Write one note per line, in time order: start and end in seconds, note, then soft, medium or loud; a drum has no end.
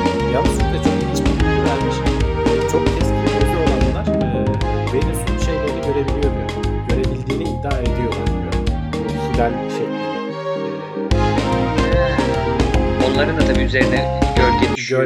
0.00 0.14 F2 loud
0.00 0.19 C#4 medium
0.00 0.17 A#4 loud
0.06 snare loud
0.06 ride medium
0.13 0.32 G#3 medium
0.13 0.32 A#3 medium
0.13 0.32 C#4 medium
0.13 0.32 F4 medium
0.13 0.32 A#4 medium
0.19 0.60 C#2 loud
0.19 0.58 C#4 medium
0.19 0.57 A#4 loud
0.19 ride medium
0.45 0.60 G#3 medium
0.45 0.60 A#3 medium
0.45 0.60 C#4 medium
0.45 0.60 F4 medium
0.45 0.60 G#4 medium
0.45 kick medium
0.45 snare loud
0.45 ride medium
0.59 0.82 D#2 loud
0.59 1.22 D#3 medium
0.59 1.37 A#3 medium
0.59 1.37 C#4 medium
0.59 1.21 G4 loud
0.59 kick loud
0.59 ride medium
0.85 0.98 F2 loud
0.85 0.99 G3 medium
0.85 1.00 A#3 medium
0.85 1.00 C#4 medium
0.85 1.00 D#4 medium
0.85 1.00 A#4 medium
0.85 snare loud
0.85 ride medium
1.00 1.22 C#2 medium
1.00 ride medium
1.13 1.32 G3 medium
1.13 1.33 A#3 medium
1.13 1.33 C#4 medium
1.13 1.33 D#4 medium
1.13 1.33 G4 loud
1.25 1.38 D2 medium
1.25 kick medium
1.25 snare loud
1.25 ride medium
1.39 1.74 D#2 loud
1.39 2.02 D#3 medium
1.39 1.65 C4 medium
1.39 2.17 C4 medium
1.39 1.66 D#4 medium
1.39 1.65 D#4 medium
1.39 1.64 G#4 loud
1.39 1.66 G#4 medium
1.39 kick loud
1.39 ride medium
1.65 2.17 D#4 medium
1.65 2.06 A#4 loud
1.65 snare loud
1.65 ride medium
1.73 1.92 C4 medium
1.73 1.92 D#4 medium
1.73 1.93 G#4 medium
1.80 2.21 C2 loud
1.80 ride medium
2.04 2.20 C4 medium
2.04 2.20 D#4 medium
2.04 2.20 G#4 medium
2.04 2.21 G#4 medium
2.04 kick medium
2.04 snare loud
2.04 ride medium
2.19 2.43 D#2 loud
2.19 2.82 D#3 medium
2.19 2.97 D#4 medium
2.19 2.97 G4 medium
2.19 3.00 A#4 loud
2.19 kick loud
2.19 ride medium
2.46 2.61 A#1 medium
2.46 2.60 A#3 medium
2.46 2.60 D#4 medium
2.46 2.60 G4 medium
2.46 snare loud
2.46 ride medium
2.61 2.83 F#1 medium
2.61 ride medium
2.73 2.93 A#3 medium
2.73 2.93 D#4 medium
2.73 2.93 G4 loud
2.86 2.99 G1 medium
2.86 kick medium
2.86 snare loud
2.86 ride medium
3.00 3.35 G#1 medium
3.00 3.62 G#2 medium
3.00 3.25 G#3 medium
3.00 3.25 C4 medium
3.00 4.18 C4 medium
3.00 3.25 D#4 medium
3.00 4.17 D#4 medium
3.00 3.25 G4 medium
3.00 4.21 G#4 loud
3.00 3.26 C5 medium
3.00 kick loud
3.00 ride medium
3.27 snare loud
3.27 ride medium
3.34 3.53 G#3 medium
3.34 3.53 C4 medium
3.34 3.53 D#4 medium
3.34 3.53 G4 medium
3.34 3.53 C5 medium
3.41 3.75 C2 medium
3.41 kick loud
3.41 ride medium
3.66 3.88 G#3 medium
3.66 3.88 C4 medium
3.66 3.89 D#4 medium
3.66 3.89 G4 medium
3.66 3.89 C5 loud
3.66 kick medium
3.66 snare loud
3.66 ride medium
3.81 4.15 D#2 medium
3.81 kick loud
3.81 snare medium
4.07 4.21 G#3 medium
4.07 4.21 C4 medium
4.07 4.21 D#4 medium
4.07 4.21 G4 medium
4.07 4.21 D#5 loud
4.07 high tom medium
4.14 high tom medium
4.21 4.43 F#1 medium
4.21 4.45 G5 medium
4.21 mid tom medium
4.34 4.54 G#3 medium
4.34 4.54 C4 medium
4.34 4.54 D#4 medium
4.34 4.54 G4 medium
4.34 4.54 C5 loud
4.47 4.60 G1 medium
4.47 4.61 A#5 medium
4.47 floor tom loud
4.54 floor tom medium
4.61 4.96 G#1 medium
4.61 5.24 G#2 medium
4.61 4.87 G#3 medium
4.61 5.39 C4 medium
4.61 4.87 D#4 medium
4.61 4.87 F4 medium
4.61 4.86 F4 medium
4.61 4.86 G#4 medium
4.61 4.87 C5 medium
4.61 kick loud
4.61 crash medium
4.88 5.39 D#4 medium
4.88 5.39 F4 medium
4.88 5.28 A#4 medium
4.88 cross-stick loud
4.88 closed hi-hat medium
4.94 5.14 G#3 medium
4.94 5.14 D#4 medium
4.94 5.14 F4 medium
4.94 5.14 A#4 medium
5.02 5.36 A#1 medium
5.02 kick medium
5.02 closed hi-hat medium
5.27 5.42 G#3 medium
5.27 5.42 D#4 medium
5.27 5.42 F4 medium
5.27 5.42 C5 medium
5.27 5.41 C5 medium
5.27 kick medium
5.27 cross-stick loud
5.27 closed hi-hat medium
5.41 5.77 C2 medium
5.41 6.05 C3 medium
5.41 5.68 E4 medium
5.41 5.68 G4 medium
5.41 5.67 C5 medium
5.41 kick medium
5.41 closed hi-hat medium
5.67 5.89 A#3 medium
5.67 5.90 E4 medium
5.67 6.20 E4 medium
5.67 5.90 G4 medium
5.67 6.20 G4 medium
5.67 6.09 A#4 medium
5.67 5.90 C5 medium
5.67 cross-stick medium
5.67 closed hi-hat medium
5.83 6.17 E1 medium
5.83 closed hi-hat medium
6.07 6.17 A#3 medium
6.07 7.27 C4 medium
6.07 7.27 D#4 medium
6.07 6.18 E4 medium
6.07 6.18 G4 medium
6.07 7.31 G#4 medium
6.07 6.18 C5 medium
6.07 kick medium
6.07 cross-stick medium
6.07 closed hi-hat medium
6.22 6.58 F1 medium
6.22 6.48 G#3 medium
6.22 6.48 D#4 medium
6.22 6.48 F4 medium
6.22 6.48 C5 medium
6.22 kick loud
6.22 closed hi-hat medium
6.49 cross-stick loud
6.49 closed hi-hat medium
6.56 6.76 G#3 medium
6.56 6.76 D#4 medium
6.56 6.76 F4 medium
6.56 6.76 G#4 medium
6.63 6.86 G#1 medium
6.63 kick medium
6.63 closed hi-hat medium
6.89 7.03 C2 medium
6.89 7.11 G#3 medium
6.89 7.11 D#4 medium
6.89 7.12 F4 medium
6.89 7.12 C5 medium
6.89 kick medium
6.89 cross-stick loud
6.89 closed hi-hat medium
7.04 7.39 A#1 medium
7.04 kick medium
7.04 closed hi-hat medium
7.29 7.52 G#3 medium
7.29 7.52 D#4 medium
7.29 7.52 F4 medium
7.29 7.45 G4 medium
7.29 cross-stick loud
7.29 closed hi-hat medium
7.44 7.79 E1 medium
7.44 7.70 C5 soft
7.44 7.69 G#5 medium
7.44 closed hi-hat medium
7.71 8.10 G4 medium
7.71 8.09 D#5 medium
7.71 kick medium
7.71 cross-stick medium
7.71 closed hi-hat medium
7.85 8.28 F1 medium
7.85 8.11 G#3 medium
7.85 8.11 D4 medium
7.85 8.11 F4 medium
7.85 8.10 A#4 medium
7.85 8.11 A#4 medium
7.85 kick medium
7.85 closed hi-hat medium
8.11 8.63 D4 medium
8.11 8.51 G#4 medium
8.11 cross-stick loud
8.11 closed hi-hat medium
8.18 8.38 G#3 medium
8.18 8.38 D4 medium
8.18 8.38 F4 medium
8.18 8.39 A#4 medium
8.26 8.61 F2 medium
8.26 kick medium
8.26 closed hi-hat medium
8.51 8.66 G#3 medium
8.51 8.67 D4 medium
8.51 8.67 F4 medium
8.51 8.59 G#4 medium
8.51 8.67 A#4 medium
8.51 kick medium
8.51 cross-stick loud
8.51 closed hi-hat medium
8.66 9.02 D#2 medium
8.66 9.30 D#3 medium
8.66 9.45 A#3 medium
8.66 8.93 C#4 medium
8.66 8.91 G4 medium
8.66 kick loud
8.66 closed hi-hat medium
8.92 9.15 G3 medium
8.92 9.15 C#4 medium
8.92 9.45 C#4 medium
8.92 9.15 D#4 medium
8.92 9.45 G4 medium
8.92 9.49 A#4 medium
8.92 9.15 A#4 medium
8.92 cross-stick medium
8.92 closed hi-hat medium
9.08 9.42 D2 medium
9.08 closed hi-hat medium
9.34 9.43 G3 medium
9.34 9.43 C#4 medium
9.34 9.43 D#4 medium
9.34 9.43 A#4 medium
9.34 kick medium
9.34 cross-stick medium
9.34 closed hi-hat medium
9.48 10.11 D#3 medium
9.48 9.73 G#3 medium
9.48 10.26 C4 medium
9.48 9.74 C4 medium
9.48 9.88 D#4 medium
9.48 9.74 D#4 medium
9.48 9.74 G#4 medium
9.48 9.74 C5 medium
9.74 9.89 A#4 medium
9.81 10.01 G#3 medium
9.81 10.01 C4 medium
9.81 10.01 D#4 medium
9.81 10.01 C5 medium
9.89 10.27 D#4 medium
9.89 10.27 G#4 medium
9.89 10.30 C5 medium
10.14 10.29 G#3 medium
10.14 10.29 C4 medium
10.14 10.30 D#4 medium
10.14 10.30 A#4 medium
10.29 10.92 D#3 soft
10.29 11.07 G4 medium
10.29 11.07 A#4 medium
10.29 10.92 C#5 medium
10.55 10.78 G3 medium
10.55 10.78 C#4 medium
10.55 10.78 D#4 medium
10.55 10.78 A#4 medium
10.96 11.06 G3 medium
10.96 11.06 C#4 medium
10.96 11.06 D#4 medium
10.96 11.06 A#4 medium
11.11 11.46 G#1 loud
11.11 11.74 G#2 medium
11.11 11.36 G#3 medium
11.11 11.36 C4 medium
11.11 11.89 C4 medium
11.11 11.36 D#4 medium
11.11 11.37 F4 medium
11.11 11.36 G#4 loud
11.11 11.37 C5 medium
11.11 kick loud
11.11 crash loud
11.36 11.89 D#4 medium
11.36 11.89 F4 medium
11.36 11.78 A#4 loud
11.36 snare loud
11.36 ride medium
11.43 11.64 G#3 medium
11.43 11.63 C4 medium
11.43 11.64 D#4 medium
11.43 11.64 F4 medium
11.43 11.64 C5 medium
11.52 11.86 A#1 loud
11.52 ride medium
11.77 11.92 G#3 medium
11.77 11.92 C4 medium
11.77 11.93 D#4 medium
11.77 11.93 F4 medium
11.77 11.93 A#4 loud
11.77 11.90 C5 loud
11.77 kick medium
11.77 snare loud
11.77 ride medium
11.92 12.35 C2 loud
11.92 12.55 C3 medium
11.92 12.18 E4 medium
11.92 12.18 G4 medium
11.92 12.16 C5 loud
11.92 kick loud
11.92 ride medium
12.17 12.32 A#3 medium
12.17 12.32 C4 medium
12.17 12.33 E4 medium
12.17 12.70 E4 medium
12.17 12.33 G4 medium
12.17 12.70 G4 medium
12.17 12.59 A#4 loud
12.17 12.33 C5 medium
12.17 snare loud
12.17 ride medium
12.33 12.55 D#1 loud
12.33 ride medium
12.45 12.66 A#3 medium
12.45 12.66 C4 medium
12.45 12.66 E4 medium
12.45 12.66 G4 medium
12.45 12.66 A#4 medium
12.58 12.72 E1 medium
12.58 13.77 C4 medium
12.58 13.77 D#4 medium
12.58 13.81 G#4 loud
12.58 kick medium
12.58 snare loud
12.58 ride medium
12.73 13.08 F1 loud
12.73 12.99 G#3 medium
12.73 12.99 C4 medium
12.73 12.99 D#4 medium
12.73 12.99 F4 medium
12.73 12.99 C5 medium
12.73 kick loud
12.73 ride medium
13.00 snare loud
13.00 ride medium
13.06 13.26 G#3 medium
13.06 13.26 C4 medium
13.06 13.26 D#4 medium
13.06 13.26 F4 medium
13.06 13.27 G4 loud
13.14 13.49 G1 loud
13.14 ride medium
13.40 13.62 G#3 loud
13.40 13.62 C4 medium
13.40 13.62 D#4 medium
13.40 13.63 F4 loud
13.40 13.63 C5 loud
13.40 kick medium
13.40 snare loud
13.40 ride medium
13.54 13.77 G#1 loud
13.54 kick loud
13.54 ride medium
13.80 13.93 A#1 loud
13.80 13.95 G#3 loud
13.80 13.95 C4 medium
13.80 13.95 D#4 medium
13.80 13.95 F4 medium
13.80 13.95 C5 loud
13.80 snare loud
13.80 ride medium
13.96 14.30 C2 loud
13.96 14.21 C5 medium
13.96 14.20 F5 medium
13.96 14.20 G#5 medium
13.96 ride medium
14.21 14.61 G#4 medium
14.21 14.60 F5 medium
14.21 14.35 G#5 medium
14.21 kick medium
14.21 snare loud
14.21 ride medium
14.36 14.71 F1 loud
14.36 14.61 G#3 medium
14.36 14.61 A#3 medium
14.36 14.61 D4 medium
14.36 14.62 D4 medium
14.36 14.61 F4 medium
14.36 14.61 A#4 medium
14.36 14.61 A#4 loud
14.36 kick loud
14.36 ride medium
14.62 14.75 D4 medium
14.62 14.75 G#4 loud
14.62 snare loud
14.62 ride medium
14.69 14.75 G#3 medium
14.69 14.75 A#3 medium
14.69 14.75 D4 medium
14.69 14.75 F4 medium
14.69 14.75 G#4 medium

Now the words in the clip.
Yalnız şurada çok ilginç bir bilgi vermiş. E, çok keskin gözü olanlar e, Venüs'ün şeylerini görebiliyor diyor. Görebildiğini iddia ediyorlar diyor. Bu hilal şeklini. E, Ha. Onların da tabii üzerine gölge düşüyor.